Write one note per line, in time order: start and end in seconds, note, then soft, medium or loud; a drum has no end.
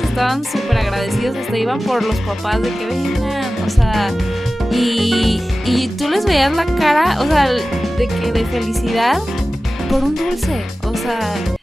0.00 0.34 A#2 loud
0.00 0.27 G#3 medium
0.00 0.15 A#3 medium
0.00 0.27 C4 medium
0.00 0.27 D4 medium
0.00 0.18 A#4 medium
0.00 kick loud
0.00 closed hi-hat loud
0.04 0.23 G#3 medium
0.04 0.23 D4 loud
0.04 0.28 G4 medium
0.04 0.23 G4 loud
0.04 0.23 C5 loud
0.17 muted clean electric guitar stroke soft
0.17 closed hi-hat soft
0.29 0.40 A#3 medium
0.29 muted overdriven electric guitar stroke soft
0.29 closed hi-hat medium
0.43 0.54 G#3 medium
0.43 0.54 D4 medium
0.43 0.55 G4 medium
0.43 0.56 C5 medium
0.43 closed hi-hat medium
0.55 0.80 G#3 medium
0.55 0.79 G#3 medium
0.55 0.66 G#3 medium
0.55 0.79 C4 medium
0.55 0.80 D4 medium
0.55 0.79 D4 medium
0.55 0.79 G4 medium
0.55 0.80 G4 medium
0.55 0.80 C5 medium
0.55 0.83 C#5 loud
0.55 snare loud
0.70 muted clean electric guitar stroke soft
0.81 1.01 A#2 loud
0.81 0.95 D5 loud
0.81 muted overdriven electric guitar stroke soft
0.81 kick medium
0.81 open hi-hat medium
0.95 1.04 F3 medium
0.95 1.06 A#4 loud
0.95 muted overdriven electric guitar stroke soft
0.95 snare soft
0.95 closed hi-hat soft
1.06 1.28 G#2 loud
1.06 1.31 G#3 medium
1.06 1.27 G#3 medium
1.06 1.31 C4 medium
1.06 1.31 D4 medium
1.06 1.23 D4 medium
1.06 1.32 G4 medium
1.06 1.22 G4 medium
1.06 1.34 A#4 loud
1.06 1.22 C5 loud
1.22 1.31 G#3 medium
1.22 muted overdriven electric guitar stroke soft
1.33 1.50 G#3 medium
1.33 1.49 D4 medium
1.33 1.49 F4 medium
1.33 1.49 G4 medium
1.33 1.49 D5 medium
1.33 muted clean electric guitar stroke soft
1.47 1.57 A#2 medium
1.47 1.57 G#3 medium
1.47 2.00 G#4 medium
1.47 muted overdriven electric guitar stroke medium
1.59 1.83 G#3 medium
1.59 1.83 C4 medium
1.59 1.83 D4 medium
1.59 1.84 G4 medium
1.59 muted overdriven electric guitar stroke soft
1.74 1.83 F3 medium
1.74 muted overdriven electric guitar stroke soft
1.86 muted clean electric guitar stroke soft
1.86 snare loud
2.00 2.09 G#3 medium
2.00 2.12 G#3 medium
2.00 2.12 D4 medium
2.00 2.12 G4 medium
2.00 2.13 C5 medium
2.00 snare loud
2.12 2.42 F#2 loud
2.12 2.23 F#3 medium
2.12 2.36 C#4 medium
2.12 2.36 F4 medium
2.12 2.36 A#4 loud
2.12 2.37 C#5 loud
2.12 kick loud
2.12 closed hi-hat medium
2.26 snare soft
2.26 closed hi-hat soft
2.38 3.12 F4 medium
2.38 muted clean electric guitar stroke soft
2.38 closed hi-hat medium
2.52 2.75 G#3 medium
2.52 2.61 G#3 medium
2.52 2.75 A#3 medium
2.52 2.76 C#4 medium
2.52 2.76 F4 loud
2.52 muted overdriven electric guitar stroke medium
2.52 kick medium
2.52 closed hi-hat medium
2.63 2.75 F3 medium
2.63 2.83 C#4 medium
2.63 2.83 F4 medium
2.63 2.83 A#4 medium
2.63 2.83 D#5 medium
2.63 snare loud
2.78 closed hi-hat soft
2.90 3.10 F2 medium
2.90 muted clean electric guitar stroke medium
2.90 muted overdriven electric guitar stroke soft
2.90 open hi-hat medium
3.05 3.13 F#3 medium
3.05 3.27 G#3 medium
3.05 3.27 A#3 medium
3.05 3.28 C#4 medium
3.05 3.15 C#4 medium
3.05 3.15 F4 medium
3.05 3.28 F4 medium
3.05 3.15 A#4 medium
3.05 3.16 C#5 medium
3.05 closed hi-hat soft
3.15 3.35 G#2 medium
3.15 3.64 C#5 loud
3.15 muted overdriven electric guitar stroke soft
3.15 muted clean electric guitar stroke soft
3.15 kick loud
3.15 closed hi-hat medium
3.30 muted overdriven electric guitar stroke soft
3.30 closed hi-hat soft
3.42 3.53 G#3 medium
3.42 3.57 C#4 medium
3.42 3.57 F4 medium
3.42 3.56 A#4 medium
3.42 3.56 C#5 medium
3.42 closed hi-hat medium
3.56 3.65 F#2 medium
3.56 3.65 F3 medium
3.56 3.79 G#3 medium
3.56 3.79 A#3 medium
3.56 3.80 C#4 medium
3.56 3.67 C#4 medium
3.56 3.80 F4 medium
3.56 3.67 F4 medium
3.56 3.67 A#4 medium
3.56 3.68 D#5 medium
3.56 closed hi-hat soft
3.67 muted overdriven electric guitar stroke soft
3.67 muted clean electric guitar stroke soft
3.67 snare loud
3.82 3.91 F#3 medium
3.82 kick loud
3.93 4.05 G#2 loud
3.93 4.05 F3 medium
3.93 4.09 C#4 medium
3.93 4.08 F4 medium
3.93 4.08 A#4 medium
3.93 4.94 A#4 loud
3.93 4.08 D#5 medium
3.93 closed hi-hat medium
4.08 4.17 F2 medium
4.08 4.31 G#3 medium
4.08 4.31 A#3 medium
4.08 4.31 C#4 medium
4.08 4.31 F4 medium
4.08 muted overdriven electric guitar stroke soft
4.08 closed hi-hat medium
4.20 4.50 F#2 loud
4.20 4.30 F#3 medium
4.20 4.44 C#4 medium
4.20 4.44 F4 medium
4.20 4.44 A#4 medium
4.20 4.44 C#5 loud
4.20 kick loud
4.20 closed hi-hat loud
4.34 snare soft
4.34 closed hi-hat soft
4.46 muted clean electric guitar stroke soft
4.46 closed hi-hat medium
4.60 4.83 G#3 loud
4.60 4.69 G#3 medium
4.60 4.83 A#3 loud
4.60 4.83 C#4 loud
4.60 4.83 F4 loud
4.60 muted overdriven electric guitar stroke soft
4.60 kick medium
4.60 closed hi-hat soft
4.71 4.83 F3 medium
4.71 4.91 C#4 medium
4.71 4.91 F4 loud
4.71 4.91 A#4 medium
4.71 4.91 D#5 loud
4.71 snare loud
4.97 5.17 F#2 medium
4.97 5.04 G#4 loud
4.97 muted clean electric guitar stroke medium
4.97 muted overdriven electric guitar stroke soft
4.97 open hi-hat medium
5.12 5.20 F#3 medium
5.12 5.35 G#3 medium
5.12 5.35 A#3 medium
5.12 5.35 C#4 medium
5.12 5.23 C#4 medium
5.12 5.35 F4 medium
5.12 5.24 F4 medium
5.12 5.97 F#4 loud
5.12 5.24 A#4 medium
5.12 5.24 C#5 medium
5.12 closed hi-hat medium
5.23 5.43 F2 loud
5.23 muted overdriven electric guitar stroke soft
5.23 kick medium
5.23 closed hi-hat loud
5.38 muted overdriven electric guitar stroke medium
5.38 closed hi-hat soft
5.49 5.60 G#3 medium
5.49 5.65 C#4 medium
5.49 5.65 F4 medium
5.49 5.64 A#4 medium
5.49 5.65 C#5 medium
5.49 kick loud
5.49 closed hi-hat medium
5.64 5.73 F#2 medium
5.64 5.72 F3 medium
5.64 5.87 G#3 medium
5.64 5.87 A#3 medium
5.64 5.87 C#4 medium
5.64 5.75 C#4 medium
5.64 5.87 F4 medium
5.64 5.75 F4 medium
5.64 5.76 A#4 medium
5.64 5.77 D#5 medium
5.64 closed hi-hat soft
5.75 muted overdriven electric guitar stroke soft
5.75 snare loud
5.90 5.98 F#3 medium
5.90 closed hi-hat soft
6.01 6.17 C#4 medium
6.01 6.16 F4 medium
6.01 6.16 A#4 medium
6.01 6.16 D#5 medium
6.01 muted clean electric guitar stroke soft
6.01 closed hi-hat medium
6.15 6.27 G#3 loud
6.15 6.27 A#3 medium
6.15 6.24 A#3 medium
6.15 6.27 C#4 medium
6.15 6.27 F4 loud
6.15 muted overdriven electric guitar stroke soft
6.15 closed hi-hat medium
6.27 6.58 D#2 loud
6.27 6.38 G3 medium
6.27 6.51 C#4 medium
6.27 6.52 F4 medium
6.27 6.52 G4 medium
6.27 6.52 C5 medium
6.27 kick loud
6.27 closed hi-hat loud
6.41 snare soft
6.41 closed hi-hat soft
6.53 7.01 F4 loud
6.53 muted clean electric guitar stroke soft
6.53 closed hi-hat medium
6.67 6.91 G3 medium
6.67 6.76 A#3 medium
6.67 6.91 C4 medium
6.67 6.91 C#4 medium
6.67 6.91 F4 loud
6.67 muted overdriven electric guitar stroke medium
6.67 kick medium
6.67 closed hi-hat soft
6.79 6.90 F3 medium
6.79 6.98 C#4 medium
6.79 6.99 F4 medium
6.79 6.99 G4 medium
6.79 6.99 C#5 medium
6.79 snare loud
7.05 7.25 C#2 loud
7.05 muted clean electric guitar stroke soft
7.05 muted overdriven electric guitar stroke soft
7.05 open hi-hat medium
7.19 7.42 G3 medium
7.19 7.28 G3 medium
7.19 7.43 C4 medium
7.19 7.43 C#4 medium
7.19 7.31 C#4 medium
7.19 7.43 F4 medium
7.19 7.32 F4 medium
7.19 7.32 G4 medium
7.19 7.32 C5 medium
7.19 snare soft
7.19 closed hi-hat medium
7.31 7.51 F2 medium
7.31 8.05 C#5 loud
7.31 muted clean electric guitar stroke soft
7.31 muted overdriven electric guitar stroke soft
7.31 kick medium
7.31 closed hi-hat loud
7.46 muted overdriven electric guitar stroke medium
7.46 closed hi-hat soft
7.57 7.68 A#3 medium
7.57 7.72 C#4 medium
7.57 7.72 F4 medium
7.57 7.72 G4 medium
7.57 7.72 C5 medium
7.57 closed hi-hat medium
7.71 7.80 D#2 medium
7.71 7.80 F3 medium
7.71 7.95 G3 medium
7.71 7.95 C4 medium
7.71 7.95 C#4 medium
7.71 7.84 C#4 medium
7.71 7.95 F4 loud
7.71 7.84 F4 medium
7.71 7.84 G4 medium
7.71 7.85 C#5 medium
7.71 closed hi-hat soft
7.83 muted clean electric guitar stroke soft
7.83 muted overdriven electric guitar stroke soft
7.83 snare loud
7.98 8.06 G3 medium
7.98 kick loud
7.98 closed hi-hat soft
8.09 8.20 F2 loud
8.09 8.20 F3 medium
8.09 8.25 C#4 medium
8.09 8.24 F4 medium
8.09 8.24 G4 medium
8.09 8.34 A#4 loud
8.09 8.24 C#5 medium
8.09 closed hi-hat medium
8.23 8.32 D2 loud
8.23 8.46 G3 medium
8.23 8.47 C4 medium
8.23 8.47 C#4 medium
8.23 8.47 F4 medium
8.23 muted overdriven electric guitar stroke soft
8.23 closed hi-hat medium
8.35 8.66 D#2 loud
8.35 8.46 G3 medium
8.35 8.59 C#4 medium
8.35 8.60 F4 medium
8.35 8.89 F4 loud
8.35 8.60 G4 loud
8.35 8.60 C5 loud
8.35 kick loud
8.35 closed hi-hat loud
8.49 snare soft
8.49 closed hi-hat soft
8.61 muted clean electric guitar stroke soft
8.61 closed hi-hat medium
8.75 8.98 G3 medium
8.75 8.84 A#3 medium
8.75 8.98 C4 medium
8.75 8.99 C#4 medium
8.75 8.99 F4 medium
8.75 muted overdriven electric guitar stroke soft
8.75 kick medium
8.75 closed hi-hat soft
8.86 8.97 F3 medium
8.86 9.06 C#4 medium
8.86 9.07 F4 medium
8.86 9.39 G4 medium
8.86 9.07 G4 medium
8.86 9.07 C#5 medium
8.86 snare loud
9.02 closed hi-hat soft
9.13 9.33 D#2 medium
9.13 muted clean electric guitar stroke soft
9.13 muted overdriven electric guitar stroke soft
9.13 open hi-hat medium
9.27 9.50 G3 medium
9.27 9.36 G3 medium
9.27 9.50 C4 medium
9.27 9.51 C#4 medium
9.27 9.39 C#4 soft
9.27 9.51 F4 medium
9.27 9.39 F4 medium
9.27 9.39 G4 medium
9.27 9.40 C5 medium
9.27 closed hi-hat soft
9.38 9.58 C#2 medium
9.38 muted clean electric guitar stroke soft
9.38 muted overdriven electric guitar stroke soft
9.38 kick medium
9.38 closed hi-hat loud
9.53 muted overdriven electric guitar stroke soft
9.53 closed hi-hat soft
9.65 9.76 A#3 medium
9.65 9.79 C#4 medium
9.65 9.79 F4 medium
9.65 9.78 G4 medium
9.65 9.79 C5 medium
9.65 kick loud
9.65 closed hi-hat medium
9.79 9.88 D#2 medium
9.79 9.88 F3 medium
9.79 9.91 G3 medium
9.79 9.91 C4 medium
9.79 9.91 C#4 medium
9.79 9.90 C#4 medium
9.79 9.91 F4 loud
9.79 9.90 F4 medium
9.79 9.90 G4 medium
9.79 9.91 C#5 medium
9.79 closed hi-hat soft
9.91 muted overdriven electric guitar stroke soft
9.91 snare loud
10.05 10.14 G3 medium
10.05 10.17 G3 soft
10.05 10.16 D#4 medium
10.05 closed hi-hat soft
10.16 10.32 C#4 medium
10.16 10.31 F4 medium
10.16 10.32 F4 medium
10.16 10.31 G4 medium
10.16 10.31 C#5 medium
10.16 muted clean electric guitar stroke soft
10.16 closed hi-hat medium
10.31 10.40 A#3 medium
10.31 10.56 A#3 soft
10.31 10.56 G4 medium
10.31 muted overdriven electric guitar stroke soft
10.31 closed hi-hat medium
10.42 10.74 F#2 loud
10.42 10.54 F#3 medium
10.42 10.67 C#4 medium
10.42 10.67 F4 medium
10.42 10.67 A#4 loud
10.42 10.67 C#5 loud
10.42 kick loud
10.42 closed hi-hat loud
10.69 muted clean electric guitar stroke soft
10.69 closed hi-hat medium
10.82 11.06 G#3 medium
10.82 10.92 G#3 medium
10.82 11.06 A#3 medium
10.82 11.06 C#4 medium
10.82 11.07 F4 loud
10.82 muted overdriven electric guitar stroke soft
10.82 kick medium
10.82 closed hi-hat soft
10.94 11.06 F3 medium
10.94 11.15 C#4 medium
10.94 11.15 F4 medium
10.94 11.43 A#4 medium
10.94 11.15 A#4 medium
10.94 11.16 D#5 medium
10.94 snare loud
11.09 closed hi-hat soft
11.20 11.41 F2 medium
11.20 muted overdriven electric guitar stroke soft
11.20 muted clean electric guitar stroke soft
11.20 open hi-hat medium
11.35 11.44 F#3 medium
11.35 11.56 G#3 medium
11.35 11.56 A#3 medium
11.35 11.56 C#4 medium
11.35 11.46 C#4 soft
11.35 11.56 F4 medium
11.35 11.46 F4 soft
11.35 11.46 A#4 medium
11.35 11.46 C#5 medium
11.35 snare soft
11.35 closed hi-hat soft
11.46 11.56 F#2 loud
11.46 11.56 C#5 loud
11.46 muted overdriven electric guitar stroke soft
11.46 muted clean electric guitar stroke soft
11.46 kick medium
11.46 closed hi-hat loud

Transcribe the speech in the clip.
estaban súper agradecidos, hasta iban por los papás de que vengan, o sea, y, y tú les veías la cara, o sea, de que de felicidad por un dulce, o sea,